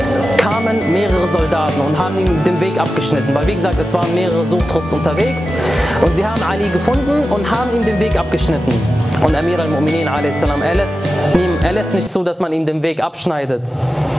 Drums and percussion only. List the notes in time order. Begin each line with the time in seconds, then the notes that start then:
0.22 open hi-hat
0.51 snare, open hi-hat
0.81 open hi-hat
1.10 kick, open hi-hat
1.38 kick, open hi-hat
1.68 snare, open hi-hat
1.97 open hi-hat
2.27 kick, open hi-hat
2.56 open hi-hat
2.85 snare, open hi-hat
3.13 open hi-hat
3.43 kick, open hi-hat
3.72 kick, open hi-hat
4.01 snare, open hi-hat
4.30 open hi-hat
4.59 kick, open hi-hat
4.90 open hi-hat
5.19 snare, open hi-hat, tambourine
5.48 open hi-hat
5.77 kick, open hi-hat
6.07 kick, open hi-hat
6.35 snare, open hi-hat, tambourine
6.65 open hi-hat
6.94 kick, open hi-hat
7.24 open hi-hat
7.53 snare, open hi-hat, tambourine
7.83 open hi-hat
8.11 kick, open hi-hat
8.41 kick, open hi-hat
8.70 snare, open hi-hat, tambourine
9.00 open hi-hat
9.28 kick, open hi-hat
9.58 open hi-hat
9.87 snare, open hi-hat, tambourine
10.17 open hi-hat
10.45 kick, open hi-hat
10.75 kick, open hi-hat
11.04 snare, open hi-hat, tambourine
11.33 open hi-hat
11.62 kick, open hi-hat
11.91 open hi-hat